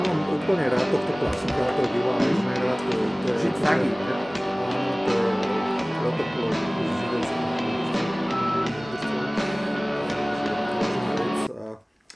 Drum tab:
HH |o-o-o-o-|o-o-o-o-|o-o-o-o-|o-o-o-o-|
SD |--o---o-|--o---o-|--o---o-|--o---o-|
BD |o---oo-o|oo--oo-o|o---oo-o|oo--oo-o|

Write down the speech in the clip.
mám úplne rád tohto klasika, toho Villa mm-hmm. Eisnera, to je, to je Žid akože- Fagin, prepač. Áno, to je o protokoloch židovských mudrcov. To je akože vážna vec. A